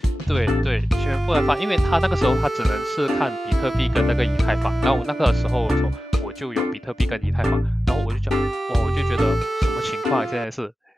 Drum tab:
HH |x-x-xxxxxxxxxxx-|x-x-xxxxxxxxxxx-|x-x-xxxxxxxxxxx-|
SD |----r-------r---|----r-------r---|----r------rr---|
BD |o---o---o---o---|o---o---o---o---|o---o---o---o---|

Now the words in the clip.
对对，全部来翻，因为他那个时候他只能是看比特币跟那个以太坊，然后我那个时候我说我就有比特币跟以太坊，然后我就讲哇，我就觉得什么情况现在是